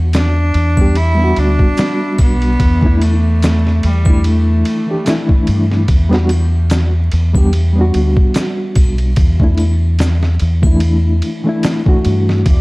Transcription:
0.00 0.51 E2 medium
0.13 0.98 D4 loud
0.13 snare loud
0.13 ride medium
0.13 shaker medium
0.54 1.33 E2 medium
0.54 ride medium
0.77 0.94 G3 medium
0.77 0.95 B3 medium
0.77 0.95 D4 medium
0.77 kick medium
0.77 triangle medium
0.81 0.96 G4 medium
0.95 1.40 E4 loud
0.95 ride medium
1.15 2.56 G3 medium
1.15 2.58 B3 medium
1.21 2.59 D4 medium
1.21 2.61 F#4 loud
1.36 1.57 D2 medium
1.36 2.23 D4 loud
1.36 ride medium
1.59 kick medium
1.77 snare loud
1.77 ride medium
1.77 shaker medium
2.18 2.56 B1 medium
2.18 3.04 B3 loud
2.18 kick medium
2.18 ride medium
2.18 triangle medium
2.42 ride soft
2.60 3.80 E2 medium
2.60 kick loud
2.60 ride medium
2.81 3.11 E3 medium
2.81 3.12 A3 medium
2.81 3.13 D4 medium
2.81 kick medium
2.86 3.13 E4 medium
3.01 3.87 A3 medium
3.01 ride medium
3.01 triangle medium
3.42 snare loud
3.42 ride medium
3.42 shaker medium
3.67 snare soft
3.83 4.62 E2 medium
3.83 4.26 G3 medium
3.83 ride medium
4.04 4.82 E3 medium
4.04 4.83 A3 medium
4.04 4.83 D4 medium
4.04 kick medium
4.04 triangle medium
4.09 4.84 E4 medium
4.24 5.45 A3 medium
4.24 ride medium
4.65 ride medium
4.86 5.01 E3 medium
4.86 5.02 A3 medium
4.86 5.03 D4 medium
4.91 5.04 G4 medium
5.05 5.86 E3 loud
5.05 5.87 A3 medium
5.05 5.87 D4 medium
5.05 snare loud
5.05 ride medium
5.05 shaker medium
5.09 5.88 E4 loud
5.29 kick medium
5.47 5.85 G2 medium
5.47 ride medium
5.72 snare soft
5.88 7.09 E2 medium
5.88 kick loud
5.88 ride medium
6.09 6.27 G3 loud
6.09 6.28 B3 medium
6.09 6.29 D4 medium
6.09 snare soft
6.14 6.30 F#4 loud
6.29 ride medium
6.29 triangle medium
6.70 snare loud
6.70 ride medium
6.70 shaker medium
7.12 7.91 E2 medium
7.12 ride medium
7.33 7.51 G3 medium
7.33 7.52 B3 medium
7.33 7.52 D4 medium
7.33 kick medium
7.33 triangle medium
7.38 7.53 G4 medium
7.53 ride medium
7.73 9.14 G3 medium
7.73 9.15 B3 medium
7.78 9.16 D4 medium
7.78 9.18 F#4 medium
7.94 8.15 D2 medium
7.94 ride medium
8.17 kick medium
8.34 snare loud
8.34 ride medium
8.34 shaker medium
8.75 9.13 B1 medium
8.75 kick medium
8.75 ride medium
8.75 triangle medium
8.98 ride soft
9.16 10.37 E2 medium
9.16 kick loud
9.16 ride medium
9.39 9.69 E3 medium
9.39 9.70 A3 medium
9.39 9.70 D4 medium
9.39 kick medium
9.44 9.71 E4 medium
9.57 ride medium
9.57 triangle soft
9.99 snare loud
9.99 ride medium
9.99 shaker medium
10.23 snare soft
10.40 11.20 E2 medium
10.40 ride medium
10.62 11.40 E3 medium
10.62 11.40 A3 medium
10.62 11.41 D4 medium
10.62 kick loud
10.62 triangle medium
10.67 11.42 E4 medium
10.80 ride medium
11.22 ride medium
11.44 11.81 E3 medium
11.44 11.81 A3 medium
11.44 11.82 D4 medium
11.49 11.83 E4 loud
11.63 snare loud
11.63 ride medium
11.63 shaker medium
11.85 12.43 E3 medium
11.85 12.44 A3 medium
11.85 12.44 D4 medium
11.85 12.45 F#4 medium
11.85 kick medium
12.05 12.42 G2 medium
12.05 ride medium
12.29 snare soft
12.46 12.61 E2 loud
12.46 12.61 G3 medium
12.46 12.61 E5 medium
12.46 12.61 D6 medium
12.46 kick loud
12.46 ride medium

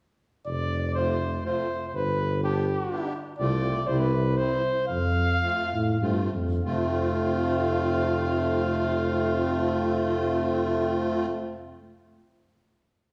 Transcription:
0.46 1.43 F1 medium
0.46 0.93 D5 medium
0.95 1.18 A3 soft
0.95 1.18 C4 soft
0.95 1.18 F4 medium
0.95 1.41 C5 medium
1.44 1.67 A3 medium
1.44 1.68 C4 soft
1.44 1.68 F4 medium
1.44 1.88 C5 medium
1.88 1.97 C5 medium
1.95 2.89 G1 medium
1.95 2.43 B4 medium
2.43 2.65 B3 medium
2.43 2.65 D4 soft
2.43 2.65 G4 medium
2.43 3.13 G4 medium
2.90 3.13 B3 soft
2.90 3.13 D4 soft
2.90 3.13 G4 medium
3.39 3.72 C2 medium
3.39 3.79 A3 medium
3.39 3.79 C4 medium
3.39 3.79 F4 medium
3.39 3.88 D5 medium
3.87 4.54 C2 medium
3.87 4.12 G3 medium
3.87 4.12 C4 medium
3.87 4.12 E4 medium
3.87 4.02 C5 medium
4.00 4.39 B4 medium
4.37 4.62 G3 medium
4.37 4.62 C4 medium
4.37 4.62 E4 medium
4.37 4.87 C5 medium
4.88 5.44 F2 medium
4.88 6.29 F5 medium
5.43 5.70 A3 medium
5.43 5.70 C4 soft
5.43 5.70 F4 medium
5.73 6.00 A2 medium
6.02 6.30 G2 medium
6.02 6.31 A3 medium
6.02 6.31 C4 medium
6.02 6.31 F4 medium
6.33 6.62 F2 medium
6.64 11.26 F1 medium
6.64 11.26 A3 medium
6.64 11.27 C4 medium
6.64 11.26 F4 medium
6.64 11.26 F5 medium

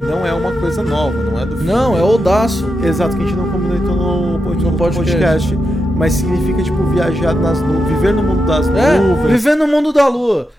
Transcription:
0.00 9.35 G1 medium
0.00 9.35 D2 medium
0.00 7.21 G3 medium
0.00 9.35 A#3 medium
0.00 9.35 C4 medium
0.00 0.85 A#4 loud
0.00 9.35 A5 medium
0.86 0.97 A4 medium
0.97 1.62 A#4 medium
1.93 5.10 G4 medium
6.21 6.76 F#4 medium
6.74 7.29 G4 medium
6.90 9.35 F#5 medium
7.27 9.35 G3 soft
7.27 8.35 A4 loud
8.35 8.48 A4 loud
8.48 9.35 A#4 loud

